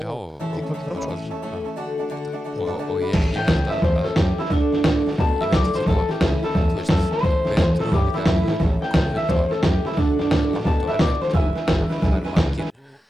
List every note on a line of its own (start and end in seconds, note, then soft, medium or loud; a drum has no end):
0.39 0.62 A2 medium
0.39 0.62 E3 loud
0.39 0.63 A3 medium
0.39 0.62 C#4 medium
0.39 0.61 E4 medium
0.39 0.53 C#5 loud
0.39 0.54 E5 medium
0.39 0.54 A5 loud
0.62 0.73 A3 medium
0.62 0.74 C#4 medium
0.62 0.74 E4 medium
0.62 0.69 C#5 medium
0.62 0.70 E5 medium
0.62 0.70 A5 medium
0.74 0.96 A2 medium
0.74 0.96 E3 medium
0.74 0.97 A3 medium
0.74 0.96 C#4 medium
0.74 0.94 E4 loud
0.74 0.88 C#5 medium
0.74 0.88 E5 medium
0.74 0.88 A5 loud
0.96 1.08 A3 medium
0.96 1.08 C#4 medium
0.96 1.08 E4 medium
0.96 1.03 C#5 medium
0.96 1.04 E5 medium
0.96 1.04 B5 loud
1.08 1.31 E3 medium
1.08 1.31 A3 medium
1.08 1.30 C#4 medium
1.08 1.29 E4 medium
1.08 1.22 C#5 medium
1.08 1.22 E5 medium
1.08 1.22 A5 medium
1.30 1.42 A3 soft
1.30 1.42 C#4 medium
1.30 1.43 E4 medium
1.30 1.38 C#5 loud
1.30 1.38 E5 loud
1.30 1.38 A5 loud
1.42 1.65 A2 medium
1.42 1.65 E3 medium
1.42 1.65 A3 medium
1.42 1.64 C#4 medium
1.42 1.63 E4 medium
1.42 1.56 C#5 loud
1.42 1.56 E5 medium
1.42 1.56 A5 loud
1.64 1.75 A3 medium
1.64 1.77 C#4 medium
1.64 1.77 E4 medium
1.64 1.72 C#5 medium
1.64 1.72 E5 medium
1.64 1.73 A5 loud
1.76 1.99 D3 medium
1.76 1.99 A3 medium
1.76 1.98 D4 loud
1.76 1.97 F#4 medium
1.76 1.90 D5 loud
1.76 1.90 F#5 medium
1.76 1.91 A5 loud
1.98 2.09 A3 medium
1.98 2.10 D4 medium
1.98 2.10 F#4 medium
1.98 2.06 D5 medium
1.98 2.06 F#5 medium
1.98 2.07 A5 medium
2.10 2.33 D3 medium
2.10 2.33 A3 medium
2.10 2.32 D4 medium
2.10 2.31 F#4 medium
2.10 2.24 D5 medium
2.10 2.24 F#5 medium
2.10 2.25 A5 medium
2.32 2.44 A3 soft
2.32 2.45 D4 medium
2.32 2.45 F#4 medium
2.32 2.40 D5 medium
2.32 2.41 F#5 medium
2.32 2.41 A5 medium
2.44 2.67 D3 medium
2.44 2.67 A3 medium
2.44 2.67 D4 medium
2.44 2.65 F#4 medium
2.44 2.58 D5 medium
2.44 2.59 F#5 medium
2.44 2.59 A5 medium
2.67 2.78 A3 soft
2.67 2.79 D4 soft
2.67 2.79 F#4 medium
2.67 2.74 D5 loud
2.67 2.75 F#5 loud
2.67 2.75 A5 loud
2.79 3.01 D3 medium
2.79 3.01 A3 medium
2.79 3.00 D4 medium
2.79 2.99 F#4 medium
2.79 2.93 D5 loud
2.79 2.93 F#5 medium
2.79 2.93 A5 loud
3.00 3.13 A3 soft
3.00 3.13 D4 medium
3.00 3.13 F#4 medium
3.00 3.09 D5 medium
3.00 3.09 F#5 medium
3.00 3.09 B5 loud
3.13 3.28 A1 medium
3.13 3.35 A2 medium
3.13 3.36 E3 medium
3.13 3.36 A3 medium
3.13 3.35 C#4 medium
3.13 3.34 E4 medium
3.13 3.27 C#5 loud
3.13 3.27 E5 loud
3.13 3.27 A5 loud
3.13 kick loud
3.13 snare soft
3.13 crash medium
3.35 3.47 A3 soft
3.35 3.48 C#4 soft
3.35 3.47 E4 medium
3.35 3.43 C#5 medium
3.35 3.43 E5 medium
3.35 3.69 G5 medium
3.35 3.43 A5 medium
3.35 muted upright bass stroke medium
3.35 snare soft
3.46 3.62 C#2 medium
3.46 3.70 A2 medium
3.46 3.70 E3 medium
3.46 3.70 A3 medium
3.46 3.70 C#4 medium
3.46 3.68 E4 loud
3.46 3.60 C#5 medium
3.46 3.61 E5 medium
3.46 3.61 A5 medium
3.46 kick medium
3.46 snare loud
3.46 hi-hat pedal medium
3.70 3.82 A3 soft
3.70 3.82 C#4 medium
3.70 3.82 E4 medium
3.70 3.77 C#5 medium
3.70 3.81 E5 medium
3.70 3.77 E5 medium
3.70 3.77 A5 medium
3.70 snare soft
3.76 snare soft
3.81 3.96 E2 medium
3.81 4.04 E3 medium
3.81 4.05 A3 medium
3.81 4.05 C#4 medium
3.81 4.03 E4 medium
3.81 4.04 C5 medium
3.81 3.95 C#5 medium
3.81 3.95 E5 medium
3.81 3.95 A5 loud
3.81 kick loud
3.81 snare soft
4.04 4.16 A3 soft
4.04 4.16 C#4 medium
4.04 4.16 E4 medium
4.04 4.16 A4 medium
4.04 4.11 C#5 medium
4.04 4.11 E5 medium
4.04 4.12 A5 medium
4.04 muted upright bass stroke medium
4.04 snare soft
4.16 4.30 F#2 medium
4.16 4.38 A2 medium
4.16 4.39 E3 medium
4.16 4.39 A3 medium
4.16 4.38 C#4 medium
4.16 4.37 E4 medium
4.16 4.38 G4 medium
4.16 4.30 E5 medium
4.16 4.30 A5 medium
4.16 kick medium
4.16 snare loud
4.16 hi-hat pedal medium
4.38 4.50 A3 soft
4.38 4.51 C#4 soft
4.38 4.50 E4 medium
4.38 4.45 C#5 medium
4.38 4.45 E5 medium
4.38 4.46 A5 medium
4.38 muted upright bass stroke medium
4.38 snare soft
4.44 snare soft
4.50 4.65 D2 medium
4.50 4.73 D3 medium
4.50 4.73 A3 medium
4.50 4.72 D4 medium
4.50 4.71 F#4 medium
4.50 4.63 D5 loud
4.50 4.64 F#5 medium
4.50 4.64 A5 loud
4.50 kick loud
4.50 snare soft
4.72 4.80 F#2 medium
4.72 4.84 A3 soft
4.72 4.84 D4 medium
4.72 5.06 D4 medium
4.72 4.84 F#4 medium
4.72 4.80 D5 medium
4.72 4.80 F#5 medium
4.72 4.80 A5 medium
4.72 snare soft
4.84 4.99 A2 medium
4.84 5.06 D3 medium
4.84 5.07 A3 medium
4.84 5.06 D4 loud
4.84 5.05 F#4 medium
4.84 4.98 D5 medium
4.84 4.98 F#5 medium
4.84 4.98 A5 medium
4.84 kick medium
4.84 snare loud
4.84 hi-hat pedal medium
5.06 5.18 A3 soft
5.06 5.19 D4 medium
5.06 5.18 F#4 medium
5.06 5.14 D5 medium
5.06 5.14 F#5 medium
5.06 5.14 A5 medium
5.06 muted upright bass stroke medium
5.06 snare soft
5.13 snare soft
5.18 5.33 B2 medium
5.18 5.41 D3 medium
5.18 5.41 A3 medium
5.18 5.40 D4 medium
5.18 5.39 F#4 medium
5.18 5.32 D5 medium
5.18 5.32 F#5 medium
5.18 5.32 A5 loud
5.18 5.41 A5 loud
5.18 kick loud
5.18 snare soft
5.40 5.52 A3 soft
5.40 5.53 D4 soft
5.40 5.53 F#4 medium
5.40 5.48 D5 medium
5.40 5.54 E5 medium
5.40 5.48 F#5 medium
5.40 5.48 B5 medium
5.40 muted upright bass stroke medium
5.40 snare soft
5.52 5.67 B1 medium
5.52 5.75 D3 medium
5.52 5.75 A3 medium
5.52 5.75 D4 medium
5.52 5.73 F#4 medium
5.52 5.66 D5 medium
5.52 5.75 D5 medium
5.52 5.66 F#5 medium
5.52 5.67 A5 medium
5.52 kick medium
5.52 snare loud
5.52 hi-hat pedal loud
5.74 5.86 A3 soft
5.74 5.87 D4 medium
5.74 5.87 F#4 medium
5.74 5.87 C5 medium
5.74 5.82 D5 medium
5.74 5.82 F#5 medium
5.74 5.82 A5 medium
5.74 muted upright bass stroke medium
5.74 snare soft
5.81 snare soft
5.86 6.01 A1 medium
5.86 6.09 A2 medium
5.86 6.09 E3 medium
5.86 6.09 A3 medium
5.86 6.09 C#4 medium
5.86 6.07 E4 medium
5.86 6.10 A4 loud
5.86 6.00 C#5 medium
5.86 6.00 E5 medium
5.86 6.00 A5 loud
5.86 kick loud
5.86 snare soft
6.08 6.20 A3 soft
6.08 6.21 C#4 soft
6.08 6.21 E4 medium
6.08 6.22 G4 medium
6.08 6.16 C#5 medium
6.08 6.16 E5 medium
6.08 6.16 A5 medium
6.08 muted upright bass stroke medium
6.08 snare soft
6.20 6.35 C#2 loud
6.20 6.43 A2 medium
6.20 6.43 E3 medium
6.20 6.43 A3 medium
6.20 6.42 C#4 loud
6.20 6.43 E4 medium
6.20 6.41 E4 medium
6.20 6.34 C#5 medium
6.20 6.34 E5 medium
6.20 6.35 A5 medium
6.20 kick medium
6.20 snare loud
6.20 hi-hat pedal medium
6.42 6.54 A3 soft
6.42 6.55 C#4 medium
6.42 6.55 E4 medium
6.42 6.77 A4 loud
6.42 6.50 C#5 medium
6.42 6.50 E5 medium
6.42 6.50 B5 loud
6.42 muted upright bass stroke medium
6.42 snare soft
6.49 snare soft
6.54 6.69 E2 medium
6.54 6.77 E3 medium
6.54 6.78 A3 medium
6.54 6.77 C#4 medium
6.54 6.75 E4 medium
6.54 6.68 C#5 medium
6.54 6.68 E5 medium
6.54 6.68 A5 medium
6.54 kick loud
6.54 snare soft
6.76 6.88 A3 soft
6.76 6.89 C#4 medium
6.76 6.89 E4 soft
6.76 6.84 C#5 medium
6.76 6.84 E5 medium
6.76 6.85 A5 medium
6.76 muted upright bass stroke medium
6.76 snare soft
6.88 7.03 F#2 medium
6.88 7.11 A2 medium
6.88 7.12 E3 medium
6.88 7.12 A3 medium
6.88 7.11 C#4 medium
6.88 7.09 E4 medium
6.88 7.12 A4 loud
6.88 7.02 C#5 medium
6.88 7.02 E5 medium
6.88 kick loud
6.88 snare loud
6.88 hi-hat pedal medium
7.11 7.23 A3 soft
7.11 7.23 C#4 soft
7.11 7.23 E4 medium
7.11 7.79 C5 loud
7.11 7.18 C#5 medium
7.11 7.19 E5 medium
7.11 7.19 A5 medium
7.11 muted upright bass stroke medium
7.11 snare soft
7.17 snare soft
7.22 7.38 A1 medium
7.22 7.46 A2 medium
7.22 7.46 E3 medium
7.22 7.46 A3 medium
7.22 7.46 C#4 medium
7.22 7.44 E4 medium
7.22 7.36 C#5 medium
7.22 7.37 E5 medium
7.22 7.37 A5 loud
7.22 kick loud
7.22 snare soft
7.45 7.54 C#2 medium
7.45 7.57 A3 soft
7.45 7.57 C#4 medium
7.45 7.57 E4 medium
7.45 7.52 C#5 medium
7.45 7.53 E5 medium
7.45 7.53 A5 medium
7.45 snare soft
7.57 7.72 E2 medium
7.57 7.80 A2 medium
7.57 7.80 E3 loud
7.57 7.80 A3 loud
7.57 7.79 C#4 loud
7.57 7.78 E4 loud
7.57 7.71 C#5 medium
7.57 7.71 E5 medium
7.57 7.71 A5 medium
7.57 kick medium
7.57 snare loud
7.57 hi-hat pedal medium
7.79 7.91 A3 soft
7.79 7.92 C#4 medium
7.79 7.91 E4 medium
7.79 7.92 A4 loud
7.79 7.87 C#5 medium
7.79 7.87 E5 medium
7.79 7.87 A5 medium
7.79 muted upright bass stroke medium
7.79 snare soft
7.86 snare soft
7.91 8.06 G2 medium
7.91 8.14 E3 medium
7.91 8.14 A3 medium
7.91 8.13 C#4 medium
7.91 8.12 E4 medium
7.91 8.14 G4 medium
7.91 8.05 C#5 medium
7.91 8.05 E5 medium
7.91 8.05 B5 medium
7.91 kick loud
7.91 snare soft
8.13 8.25 A3 soft
8.13 8.26 C#4 medium
8.13 8.26 E4 medium
8.13 8.25 E4 medium
8.13 8.21 C#5 medium
8.13 8.21 E5 medium
8.13 8.21 A5 medium
8.13 muted upright bass stroke medium
8.13 snare soft
8.25 8.40 F#2 medium
8.25 8.48 A2 medium
8.25 8.48 E3 medium
8.25 8.48 A3 medium
8.25 8.47 C#4 medium
8.25 8.59 E4 loud
8.25 8.46 E4 medium
8.25 8.39 C#5 medium
8.25 8.39 E5 medium
8.25 8.39 A5 medium
8.25 kick medium
8.25 snare loud
8.25 hi-hat pedal loud
8.48 8.59 A3 soft
8.48 8.59 C#4 soft
8.48 8.60 E4 medium
8.48 8.55 C#5 medium
8.48 8.55 E5 medium
8.48 8.56 A5 medium
8.48 snare medium
8.59 8.75 A1 medium
8.59 8.82 A2 medium
8.59 8.82 E3 medium
8.59 8.82 A3 medium
8.59 8.82 C#4 medium
8.59 8.81 E4 medium
8.59 8.73 C#5 medium
8.59 8.73 E5 medium
8.59 8.74 A5 loud
8.59 kick loud
8.59 snare soft
8.81 8.93 A3 medium
8.81 8.94 C#4 soft
8.81 8.94 E4 medium
8.81 8.89 C#5 medium
8.81 8.89 E5 medium
8.81 9.16 G5 medium
8.81 8.90 A5 medium
8.81 snare soft
8.94 9.09 C#2 medium
8.94 9.16 A2 medium
8.94 9.16 E3 medium
8.94 9.17 A3 medium
8.94 9.16 C#4 medium
8.94 9.15 E4 medium
8.94 9.07 C#5 medium
8.94 9.08 E5 medium
8.94 9.08 A5 medium
8.94 kick medium
8.94 snare loud
8.94 hi-hat pedal medium
9.16 9.27 A3 soft
9.16 9.28 C#4 medium
9.16 9.28 E4 medium
9.16 9.24 C#5 medium
9.16 9.24 E5 medium
9.16 9.28 E5 medium
9.16 9.24 A5 medium
9.16 muted upright bass stroke medium
9.16 snare soft
9.22 snare soft
9.28 9.43 E2 medium
9.28 9.50 E3 medium
9.28 9.51 A3 medium
9.28 9.50 C#4 medium
9.28 9.49 E4 medium
9.28 9.50 C5 medium
9.28 9.42 C#5 medium
9.28 9.42 E5 medium
9.28 9.43 A5 medium
9.28 kick loud
9.28 snare soft
9.50 9.62 A3 soft
9.50 9.63 C#4 medium
9.50 9.63 E4 medium
9.50 9.63 A4 medium
9.50 9.58 C#5 medium
9.50 9.58 E5 medium
9.50 9.58 A5 medium
9.50 muted upright bass stroke medium
9.50 snare soft
9.62 9.77 F#2 medium
9.62 9.85 A2 medium
9.62 9.85 E3 medium
9.62 9.85 A3 medium
9.62 9.85 C#4 medium
9.62 9.84 E4 medium
9.62 9.85 G4 medium
9.62 9.76 C#5 medium
9.62 9.76 E5 medium
9.62 9.76 G5 medium
9.62 kick loud
9.62 snare loud
9.62 hi-hat pedal loud
9.84 9.96 A3 soft
9.84 9.97 C#4 medium
9.84 9.97 E4 soft
9.84 9.97 E4 medium
9.84 9.92 C#5 medium
9.84 9.92 E5 medium
9.84 9.92 A5 medium
9.84 muted upright bass stroke medium
9.84 snare soft
9.91 snare soft
9.96 10.11 D2 medium
9.96 10.19 D3 medium
9.96 10.19 A3 medium
9.96 10.18 D4 medium
9.96 10.19 D4 medium
9.96 10.17 F#4 medium
9.96 10.10 D5 medium
9.96 10.11 F#5 medium
9.96 10.11 A5 loud
9.96 kick loud
9.96 snare soft
10.18 10.27 F#2 medium
10.18 10.30 A3 soft
10.18 10.53 D4 medium
10.18 10.31 D4 medium
10.18 10.31 F#4 medium
10.18 10.26 D5 medium
10.18 10.27 F#5 medium
10.18 10.27 A5 medium
10.18 snare soft
10.30 10.46 A2 medium
10.30 10.53 D3 medium
10.30 10.53 A3 medium
10.30 10.53 D4 medium
10.30 10.51 F#4 loud
10.30 10.44 D5 medium
10.30 10.45 A5 medium
10.30 kick medium
10.30 snare loud
10.30 hi-hat pedal medium
10.53 10.64 A3 soft
10.53 10.65 D4 soft
10.53 10.65 F#4 medium
10.53 10.60 D5 medium
10.53 10.61 F#5 medium
10.53 10.61 A5 medium
10.53 muted upright bass stroke medium
10.53 snare soft
10.60 snare soft
10.64 10.80 B2 medium
10.64 10.87 D3 medium
10.64 10.88 A3 medium
10.64 10.87 D4 medium
10.64 10.86 F#4 medium
10.64 10.78 D5 medium
10.64 10.78 F#5 medium
10.64 10.79 A5 loud
10.64 10.87 A5 medium
10.64 kick loud
10.64 snare soft
10.87 10.98 A3 soft
10.87 10.99 D4 soft
10.87 10.99 F#4 medium
10.87 10.95 D5 medium
10.87 10.99 E5 loud
10.87 10.95 F#5 medium
10.87 10.95 B5 medium
10.87 muted upright bass stroke medium
10.87 snare soft
10.99 11.14 B2 medium
10.99 11.21 D3 medium
10.99 11.22 A3 medium
10.99 11.21 D4 medium
10.99 11.20 F#4 medium
10.99 11.13 D5 medium
10.99 11.21 D5 medium
10.99 11.13 F#5 medium
10.99 11.13 A5 medium
10.99 kick loud
10.99 snare loud
10.99 hi-hat pedal loud
11.21 11.34 A3 soft
11.21 11.34 D4 soft
11.21 11.33 F#4 soft
11.21 11.34 C5 medium
11.21 11.29 D5 medium
11.21 11.29 F#5 medium
11.21 11.29 A5 medium
11.21 muted upright bass stroke medium
11.21 snare soft
11.27 snare soft
11.33 11.48 E1 medium
11.33 11.56 E2 medium
11.33 11.56 B2 medium
11.33 11.56 E3 medium
11.33 11.56 G#3 medium
11.33 11.55 D4 medium
11.33 11.54 E4 medium
11.33 11.47 B4 loud
11.33 11.47 E5 medium
11.33 12.34 E5 loud
11.33 11.47 G#5 loud
11.33 kick loud
11.33 snare soft
11.55 11.66 E3 medium
11.55 11.67 G#3 soft
11.55 11.67 D4 medium
11.55 11.68 E4 medium
11.55 11.63 B4 medium
11.55 11.63 E5 medium
11.55 11.63 G#5 medium
11.55 muted upright bass stroke medium
11.55 snare soft
11.67 11.82 G#1 medium
11.67 11.90 E2 medium
11.67 11.90 B2 medium
11.67 11.90 E3 medium
11.67 11.90 G#3 medium
11.67 11.89 D4 medium
11.67 11.88 E4 loud
11.67 11.81 B4 medium
11.67 11.81 E5 medium
11.67 11.81 G#5 medium
11.67 kick medium
11.67 snare loud
11.67 hi-hat pedal medium
11.89 12.00 E3 medium
11.89 12.01 G#3 medium
11.89 12.02 D4 medium
11.89 12.02 E4 medium
11.89 11.97 B4 loud
11.89 11.97 E5 medium
11.89 11.98 B5 loud
11.89 snare soft
11.96 snare soft
12.01 12.17 B1 medium
12.01 12.24 E3 medium
12.01 12.24 G#3 medium
12.01 12.23 D4 medium
12.01 12.22 E4 medium
12.01 12.15 B4 loud
12.01 12.15 E5 loud
12.01 12.16 G#5 loud
12.01 kick loud
12.01 snare soft
12.23 12.35 E3 soft
12.23 12.36 G#3 medium
12.23 12.36 D4 medium
12.23 12.36 E4 medium
12.23 12.31 B4 loud
12.23 12.32 E5 medium
12.23 12.32 G#5 loud
12.23 muted upright bass stroke medium
12.23 snare soft
12.36 12.51 C#2 medium
12.36 12.58 E2 medium
12.36 12.58 B2 medium
12.36 12.59 E3 medium
12.36 12.58 G#3 medium
12.36 12.57 D4 medium
12.36 12.57 E4 medium
12.36 12.49 B4 medium
12.36 12.50 E5 medium
12.36 12.50 G#5 loud
12.36 kick loud
12.36 snare loud
12.36 hi-hat pedal loud
12.58 12.69 E3 soft
12.58 12.70 G#3 soft
12.58 12.70 D4 medium
12.58 12.70 E4 medium
12.58 12.65 B4 loud
12.58 12.66 E5 medium
12.58 12.66 G#5 loud
12.58 snare soft
12.65 snare soft